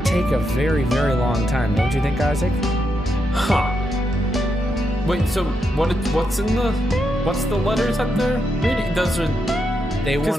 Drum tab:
TB |x-x-x-x---x-x-x-|x-x-x-x---x-x-x-|x-x-x-x---x-x-x-|
SD |----o-------o---|----o-------o---|----o-------o---|
FT |o--o----o--o--o-|o--o----o--o--o-|o--o----o--o--o-|
BD |o-------o-o-----|o-------o-o-----|o-------o-o-----|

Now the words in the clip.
take a very very long time, don't you think, Isaac? Huh. Wait, so what? What's in the? What's the letters that they're reading? Those are They because